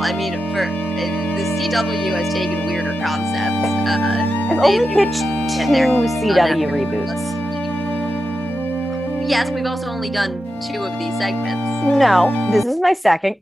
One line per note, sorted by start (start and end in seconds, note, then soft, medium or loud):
0.00 3.02 F2 soft
0.00 0.32 A3 soft
0.00 0.32 D#4 soft
0.00 0.36 F5 soft
0.33 2.96 A3 soft
0.33 3.03 D#4 soft
0.33 3.02 D5 medium
3.00 4.75 G2 soft
3.00 4.71 A#3 soft
3.00 4.75 D4 soft
3.00 3.86 G5 medium
3.87 4.33 A5 medium
4.31 4.76 A#5 medium
4.75 6.59 D#2 soft
4.75 6.59 A#3 soft
4.75 6.62 D#4 soft
4.75 5.22 A5 medium
5.20 5.68 G5 medium
5.66 6.17 F5 medium
6.15 6.63 D#5 soft
6.61 10.27 F2 soft
6.61 7.49 A#3 soft
6.61 8.56 D4 soft
6.61 9.51 D5 soft
7.60 8.59 A#3 soft
8.57 9.08 C4 soft
8.57 10.28 C4 soft
9.06 9.57 D4 soft
9.55 10.06 C4 soft
10.04 10.52 A#3 soft
10.51 12.63 A#2 soft
10.51 12.63 A#3 soft
10.51 12.63 D4 soft
10.51 11.46 F5 soft
11.44 11.92 G5 soft
11.90 12.36 A5 soft
12.35 12.63 G5 medium